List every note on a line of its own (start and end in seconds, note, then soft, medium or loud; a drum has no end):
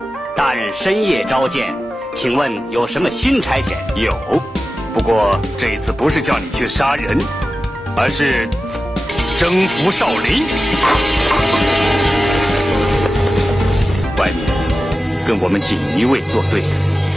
0.00 0.12 A#3 medium
0.00 0.12 D4 medium
0.00 0.12 G4 medium
0.00 0.12 A#4 medium
0.00 0.16 A#4 medium
0.14 0.35 D5 loud
0.14 0.23 G5 medium
0.25 0.34 A#5 medium
0.36 0.56 A#3 medium
0.36 0.56 D4 medium
0.36 0.56 G4 medium
0.36 0.56 A#4 medium
0.36 0.59 C5 medium
0.36 0.45 D6 loud
0.47 0.56 G6 medium
0.58 1.01 D5 loud
0.58 0.67 D6 medium
0.69 0.78 A#5 loud
0.80 1.00 A#3 medium
0.80 1.00 D4 medium
0.80 1.00 G4 medium
0.80 1.00 A#4 medium
0.80 0.89 G5 medium
0.91 1.00 G4 medium
1.02 1.11 D4 medium
1.02 1.48 E5 loud
1.13 1.22 A#3 medium
1.24 1.33 G3 medium
1.24 1.44 A#3 medium
1.24 1.44 D4 medium
1.24 1.44 G4 medium
1.24 1.44 C5 medium
1.35 1.44 A#3 medium
1.46 1.55 F3 medium
1.46 1.90 D5 loud
1.58 1.66 A#3 medium
1.68 1.88 A#3 medium
1.68 1.77 D4 medium
1.68 1.88 D4 medium
1.68 1.88 F4 medium
1.68 1.88 A#4 medium
1.80 1.88 F4 medium
1.90 2.36 C5 loud
1.90 1.99 F5 medium
2.02 2.10 A#5 medium
2.13 2.32 A#3 medium
2.13 2.32 D4 medium
2.13 2.32 F4 medium
2.13 2.32 A#4 medium
2.13 2.21 D6 loud
2.24 2.32 F6 medium
2.35 3.01 A#4 medium
2.35 2.43 D6 medium
2.46 2.54 A#5 loud
2.57 2.77 A#3 medium
2.57 2.77 D4 medium
2.57 2.77 F4 medium
2.57 2.77 A#4 medium
2.57 2.66 F5 medium
2.68 2.77 F4 medium
2.79 2.88 D4 medium
2.90 2.99 A#3 medium
3.01 3.10 F3 medium
3.01 3.21 A#3 medium
3.01 3.21 D4 medium
3.01 3.21 F4 medium
3.01 3.21 A4 medium
3.12 3.21 A#3 medium
3.23 3.32 C2 loud
3.23 3.32 G3 medium
3.23 kick loud
3.23 closed hi-hat medium
3.34 3.43 C4 medium
3.45 3.54 C2 medium
3.45 3.65 C4 medium
3.45 3.54 E4 medium
3.45 3.65 E4 medium
3.45 3.65 G4 medium
3.45 3.69 C5 loud
3.45 3.65 C5 medium
3.45 closed hi-hat medium
3.56 3.65 C2 medium
3.56 3.65 G4 loud
3.56 mid tom medium
3.67 3.76 C2 loud
3.67 3.88 E5 loud
3.67 3.76 G5 medium
3.67 snare loud
3.67 closed hi-hat medium
3.78 3.87 C6 medium
3.89 3.98 C2 loud
3.89 4.09 C4 medium
3.89 4.09 E4 medium
3.89 4.09 G4 medium
3.89 4.13 C5 loud
3.89 4.09 C5 medium
3.89 3.98 E6 loud
3.89 kick medium
3.89 closed hi-hat medium
4.00 4.09 C2 medium
4.00 4.09 G6 medium
4.11 4.20 C2 loud
4.11 4.35 D5 loud
4.11 4.20 E6 medium
4.11 kick medium
4.11 closed hi-hat medium
4.22 4.31 C6 loud
4.33 4.42 C3 medium
4.33 4.53 C4 medium
4.33 4.53 E4 medium
4.33 4.53 G4 medium
4.33 4.53 C5 medium
4.33 4.55 C5 loud
4.33 4.42 G5 medium
4.33 closed hi-hat medium
4.44 4.53 G4 medium
4.55 4.64 C2 loud
4.55 4.64 E4 medium
4.55 4.79 A#4 medium
4.55 snare loud
4.55 closed hi-hat medium
4.66 4.75 C4 medium
4.77 4.86 G1 medium
4.77 4.86 G3 medium
4.77 4.97 C4 medium
4.77 4.97 E4 medium
4.77 4.97 G4 medium
4.77 5.23 A4 loud
4.77 4.97 C5 medium
4.77 closed hi-hat medium
4.89 4.97 C4 medium
4.99 5.08 A1 loud
4.99 5.08 A3 medium
4.99 kick loud
4.99 closed hi-hat medium
5.11 5.19 C4 medium
5.21 5.31 A1 loud
5.21 5.41 C4 medium
5.21 5.30 E4 medium
5.21 5.41 E4 medium
5.21 6.10 G4 medium
5.21 5.41 G4 medium
5.21 5.41 A4 medium
5.21 closed hi-hat medium
5.33 5.42 A1 loud
5.33 5.41 G4 loud
5.33 mid tom medium
5.43 5.53 A1 loud
5.43 5.52 A4 medium
5.43 snare loud
5.43 closed hi-hat medium
5.55 5.64 C5 medium
5.66 5.75 A1 loud
5.66 5.85 C4 medium
5.66 5.85 E4 medium
5.66 5.85 G4 medium
5.66 5.85 A4 medium
5.66 5.74 E5 loud
5.66 closed hi-hat medium
5.77 5.86 A1 loud
5.77 5.85 G5 medium
5.87 5.97 A1 loud
5.87 5.97 E5 medium
5.87 kick medium
5.87 closed hi-hat medium
5.99 6.08 C5 loud
6.10 6.19 A2 loud
6.10 6.30 C4 medium
6.10 6.30 E4 medium
6.10 6.30 G4 medium
6.10 6.19 A4 medium
6.10 6.30 A4 loud
6.10 kick medium
6.10 closed hi-hat medium
6.21 6.30 G4 medium
6.32 6.41 A1 loud
6.32 6.41 E4 medium
6.32 snare loud
6.32 closed hi-hat medium
6.43 6.52 C4 medium
6.54 6.63 F1 medium
6.54 6.63 A3 medium
6.54 6.74 C4 medium
6.54 6.74 E4 medium
6.54 6.74 G4 medium
6.54 6.74 A4 medium
6.54 kick medium
6.54 closed hi-hat medium
6.65 6.74 C4 medium
6.76 6.85 G1 loud
6.76 6.85 G3 medium
6.76 kick loud
6.76 closed hi-hat medium
6.87 6.96 A#3 medium
6.98 7.07 G1 loud
6.98 7.18 A#3 medium
6.98 7.07 D4 medium
6.98 7.18 D4 medium
6.98 7.18 G4 medium
6.98 7.18 A#4 medium
6.98 7.19 A#4 medium
6.98 closed hi-hat medium
7.09 7.18 G1 loud
7.09 7.18 G4 medium
7.09 mid tom medium
7.20 7.29 G1 loud
7.20 7.44 D5 loud
7.20 7.29 G5 medium
7.20 snare loud
7.20 closed hi-hat medium
7.31 7.40 A#5 medium
7.42 7.51 G1 loud
7.42 7.62 A#3 medium
7.42 7.62 D4 medium
7.42 7.62 G4 medium
7.42 7.64 A#4 medium
7.42 7.62 A#4 medium
7.42 7.51 D6 loud
7.42 kick loud
7.42 closed hi-hat medium
7.53 7.62 G1 loud
7.53 7.62 G6 medium
7.64 7.73 G1 loud
7.64 8.32 A#4 loud
7.64 7.73 D6 medium
7.64 kick loud
7.64 closed hi-hat medium
7.75 7.84 A#5 loud
7.86 7.95 G2 medium
7.86 8.06 A#3 medium
7.86 8.06 D4 medium
7.86 8.06 G4 medium
7.86 8.06 A#4 medium
7.86 7.95 G5 medium
7.86 closed hi-hat medium
7.97 8.06 G4 medium
7.97 mid tom medium
8.08 8.17 G1 loud
8.08 8.17 D4 medium
8.08 snare loud
8.08 closed hi-hat medium
8.19 8.28 A#3 medium
8.30 8.39 A1 medium
8.30 8.39 G3 medium
8.30 8.50 A#3 medium
8.30 8.50 D4 medium
8.30 8.50 G4 medium
8.30 8.50 A#4 medium
8.30 8.52 C5 loud
8.30 closed hi-hat medium
8.41 8.50 A#3 medium
8.52 8.61 A#1 loud
8.52 8.61 F3 medium
8.52 9.81 D5 loud
8.52 kick loud
8.52 closed hi-hat medium
8.63 8.72 A#3 medium
8.74 8.83 A#1 loud
8.74 8.94 A#3 medium
8.74 8.83 D4 medium
8.74 8.94 D4 medium
8.74 8.94 F4 medium
8.74 8.94 A#4 medium
8.74 closed hi-hat medium
8.85 8.94 A#1 medium
8.85 8.94 F4 medium
8.96 9.05 A#1 loud
8.96 9.05 F5 medium
8.96 snare loud
8.96 closed hi-hat medium
9.07 9.16 A#5 medium
9.18 9.28 A#1 loud
9.18 9.38 A#3 medium
9.18 9.38 D4 medium
9.18 9.38 F4 medium
9.18 9.38 A#4 medium
9.18 9.27 D6 loud
9.18 kick loud
9.18 closed hi-hat medium
9.29 9.39 A#1 loud
9.29 9.38 F6 medium
9.41 kick loud
9.41 crash medium
9.63 9.82 A#3 medium
9.63 9.82 D4 medium
9.63 9.82 F4 medium
9.63 9.82 A#4 medium
10.07 10.27 A#3 medium
10.07 10.27 D4 medium
10.07 10.27 F4 medium
10.07 10.27 A4 medium
10.29 10.38 A1 loud
10.29 13.78 C3 medium
10.29 10.38 E3 medium
10.29 13.78 A3 medium
10.29 12.04 E4 loud
10.29 kick loud
10.29 crash loud
10.40 10.49 A3 medium
10.51 10.60 A1 loud
10.51 10.71 A3 medium
10.51 10.71 C4 medium
10.51 10.60 C4 medium
10.51 10.71 E4 medium
10.51 10.71 A4 loud
10.51 closed hi-hat medium
10.62 10.71 A1 loud
10.62 10.71 E4 loud
10.73 10.82 A1 loud
10.73 10.82 E5 medium
10.73 snare loud
10.73 closed hi-hat medium
10.84 10.93 A5 medium
10.95 11.04 A1 loud
10.95 11.15 A3 medium
10.95 11.15 C4 medium
10.95 11.15 E4 medium
10.95 11.15 A4 medium
10.95 11.15 C5 medium
10.95 11.04 C6 loud
10.95 kick loud
10.95 closed hi-hat medium
10.95 cowbell medium
11.06 11.15 A1 medium
11.06 11.15 E6 medium
11.17 11.26 A1 loud
11.17 11.41 D5 loud
11.17 11.26 C6 medium
11.17 kick loud
11.17 closed hi-hat medium
11.28 11.37 A5 loud
11.39 11.48 A2 loud
11.39 11.59 A3 medium
11.39 11.59 C4 medium
11.39 11.59 E4 medium
11.39 11.59 G4 medium
11.39 11.48 E5 medium
11.39 11.61 E5 loud
11.39 kick medium
11.39 closed hi-hat medium
11.39 cowbell medium
11.50 11.59 E4 medium
11.61 11.70 A1 loud
11.61 11.85 E5 loud
11.61 snare loud
11.61 closed hi-hat medium
11.72 11.81 A3 medium
11.83 11.92 G1 medium
11.83 11.92 E3 medium
11.83 12.03 A3 medium
11.83 12.03 C4 medium
11.83 12.03 E4 medium
11.83 12.03 A4 medium
11.83 12.07 G5 loud
11.83 closed hi-hat medium
11.94 12.03 A3 medium
12.05 12.14 F1 loud
12.05 12.14 F3 medium
12.05 13.80 F4 loud
12.05 12.27 F5 loud
12.05 kick loud
12.05 closed hi-hat medium
12.16 12.25 A3 medium
12.27 12.36 F1 loud
12.27 12.47 A3 medium
12.27 12.47 C4 medium
12.27 12.36 C4 medium
12.27 12.47 F4 medium
12.27 12.47 A4 medium
12.27 12.48 F5 loud
12.27 closed hi-hat medium
12.38 12.48 F1 loud
12.38 12.47 F4 loud
12.49 12.59 F1 loud
12.49 12.73 D5 loud
12.49 12.58 F5 medium
12.49 snare loud
12.49 closed hi-hat medium
12.61 12.69 A5 medium
12.71 12.81 F1 loud
12.71 12.91 A3 medium
12.71 12.91 C4 medium
12.71 12.91 F4 medium
12.71 12.91 A4 medium
12.71 12.95 C5 medium
12.71 12.80 C6 loud
12.71 closed hi-hat medium
12.82 12.92 F1 loud
12.82 12.91 F6 medium
12.93 13.03 F1 loud
12.93 13.60 A4 medium
12.93 13.02 C6 medium
12.93 kick loud
12.93 closed hi-hat medium
13.05 13.13 A5 loud
13.15 13.25 F2 loud
13.15 13.35 A3 medium
13.15 13.36 C4 medium
13.15 13.35 F4 medium
13.15 13.36 A4 medium
13.15 13.24 F5 medium
13.15 kick medium
13.15 closed hi-hat medium
13.27 13.35 F4 medium
13.38 13.47 F1 loud
13.38 snare loud
13.38 closed hi-hat medium
13.49 13.57 A3 medium
13.60 13.69 A#1 medium
13.60 13.69 F3 medium
13.60 13.80 A3 medium
13.60 13.80 C4 medium
13.60 13.80 F4 medium
13.60 13.80 A4 loud
13.60 closed hi-hat medium
13.71 13.80 A3 medium
13.82 13.91 C2 loud
13.82 14.98 D3 medium
13.82 13.91 E3 medium
13.82 14.98 C4 medium
13.82 14.98 E4 loud
13.82 kick loud
13.82 closed hi-hat medium
13.93 14.02 G3 medium
14.04 14.13 C2 loud
14.04 14.13 C4 medium
14.04 14.24 C4 medium
14.04 14.24 D4 medium
14.04 14.24 E4 medium
14.04 14.24 G4 loud
14.04 closed hi-hat medium
14.15 14.24 C2 loud
14.15 14.24 D4 medium
14.26 14.35 C2 loud
14.26 14.35 E4 medium
14.26 snare loud
14.26 closed hi-hat medium
14.37 14.46 G4 medium
14.48 14.57 C2 loud
14.48 14.68 C4 medium
14.48 14.68 D4 medium
14.48 14.68 E4 medium
14.48 14.68 G4 medium
14.48 14.57 C5 loud
14.48 14.69 C5 medium
14.48 kick loud
14.48 closed hi-hat medium
14.59 14.68 C2 loud
14.59 14.68 D5 medium
14.70 14.79 C2 loud
14.70 14.79 C5 medium
14.70 14.91 D5 medium
14.70 kick loud
14.70 closed hi-hat medium
14.81 14.90 G4 loud
14.92 14.98 C3 loud
14.92 14.98 C4 medium
14.92 14.98 D4 medium
14.92 14.98 E4 medium
14.92 14.98 A#4 medium
14.92 14.98 E5 loud
14.92 kick medium
14.92 closed hi-hat medium